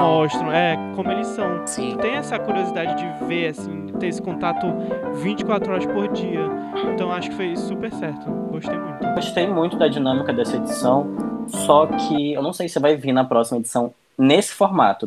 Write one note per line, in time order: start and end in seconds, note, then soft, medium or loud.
0.00 0.28 A1 medium
0.00 0.31 F#5 medium
0.00 0.30 B5 loud
0.32 0.57 B3 medium
0.32 0.57 C4 soft
0.32 0.57 D4 medium
0.32 0.57 E4 soft
0.32 0.57 F#4 medium
0.32 0.54 F#5 medium
0.32 0.53 A5 medium
0.55 0.89 E5 medium
0.55 0.88 G5 medium
0.70 1.00 G2 medium
1.05 1.29 A3 medium
1.05 1.29 B3 medium
1.05 1.29 E4 medium
1.05 1.29 F4 medium
1.05 1.29 G4 medium
1.05 1.39 D5 medium
1.05 1.42 F5 medium
1.41 1.72 D2 medium
1.41 1.75 B4 medium
1.41 1.74 D5 medium
1.77 2.01 A3 medium
1.77 2.01 B3 medium
1.77 2.01 E4 medium
1.77 2.01 F4 medium
1.77 2.01 G4 medium
1.99 2.36 B4 medium
1.99 2.34 D5 medium
2.13 2.44 D2 medium
2.13 2.44 D3 medium
2.36 2.49 C5 medium
2.36 2.49 E5 medium
2.49 2.73 A3 medium
2.49 2.73 B3 soft
2.49 2.73 E4 medium
2.49 2.73 F4 soft
2.49 2.73 G4 medium
2.49 2.83 E5 medium
2.49 2.86 G5 medium
2.85 3.16 D2 medium
2.85 3.41 D5 medium
2.85 3.40 F#5 medium
3.21 3.45 B3 medium
3.21 3.45 C4 soft
3.21 3.45 D4 medium
3.21 3.45 E4 soft
3.21 3.45 F#4 medium
3.58 3.89 G2 medium
3.93 4.17 F3 soft
3.93 4.18 G3 soft
3.93 4.18 A3 soft
3.93 4.18 B3 soft
3.93 4.18 E4 medium
4.30 4.61 D2 medium
4.45 4.55 G5 medium
4.56 4.67 F5 medium
4.66 4.90 F3 medium
4.66 4.90 G3 soft
4.66 4.90 A3 soft
4.66 4.90 B3 soft
4.66 4.90 E4 medium
4.66 4.89 E5 medium
4.91 5.03 C5 medium
5.03 5.33 D2 medium
5.03 5.26 B4 medium
5.26 5.38 D4 medium
5.38 5.62 F3 medium
5.38 5.62 G3 soft
5.38 5.62 A3 soft
5.38 5.62 B3 soft
5.38 5.62 E4 medium
5.38 5.61 F4 medium
5.62 5.74 A4 medium
5.75 6.06 D2 medium
5.75 6.06 D3 medium
5.75 5.88 B4 medium
5.89 5.99 C5 medium
6.01 6.12 B4 medium
6.10 6.34 F3 medium
6.10 6.34 G3 medium
6.10 6.34 A3 soft
6.10 6.35 B3 soft
6.10 6.35 E4 medium
6.10 6.34 A4 medium
6.36 6.48 G4 medium
6.46 6.78 D2 medium
6.51 6.71 F4 medium
6.72 6.84 G4 medium
6.83 7.07 F3 medium
6.83 7.07 G3 soft
6.83 7.07 A3 medium
6.83 7.07 B3 soft
6.83 7.07 E4 medium
6.87 7.07 A4 loud
7.09 7.89 F4 medium
7.19 7.50 D2 medium
7.55 7.79 F3 soft
7.55 7.79 G3 medium
7.55 7.79 A3 soft
7.55 7.79 B3 medium
7.55 7.80 E4 medium
7.92 8.23 D2 medium
8.27 8.51 F3 medium
8.27 8.51 G3 soft
8.27 8.52 A3 soft
8.27 8.52 B3 medium
8.27 8.52 E4 medium
8.64 8.95 D2 medium
8.64 8.99 D5 medium
9.00 9.24 F3 medium
9.00 9.24 G3 soft
9.00 9.24 A3 soft
9.00 9.24 B3 soft
9.00 9.24 E4 medium
9.00 9.24 F5 medium
9.25 9.37 E5 medium
9.36 9.67 C2 medium
9.40 9.93 D5 medium
9.72 9.96 E3 medium
9.72 9.96 A3 medium
9.72 9.96 A#3 soft
9.72 9.96 C4 soft
9.72 9.97 D4 medium
10.09 10.40 G1 medium
10.09 10.44 C5 medium
10.45 10.69 E3 medium
10.45 10.69 A3 medium
10.45 10.69 A#3 medium
10.45 10.69 C4 soft
10.45 10.69 D4 medium
10.49 10.69 E5 medium
10.69 10.81 D5 medium
10.81 11.12 G1 medium
10.81 11.12 G2 medium
10.81 11.37 A#4 medium
11.17 11.41 E3 medium
11.17 11.41 A3 medium
11.17 11.41 A#3 soft
11.17 11.41 C4 soft
11.17 11.41 D4 medium
11.53 11.84 G1 medium
11.53 11.84 G2 medium
11.53 11.88 E5 medium
11.89 12.13 E3 medium
11.89 12.13 A3 medium
11.89 12.13 A#3 medium
11.89 12.13 C4 medium
11.89 12.13 D4 medium
11.89 12.13 G5 medium
12.15 12.18 F5 medium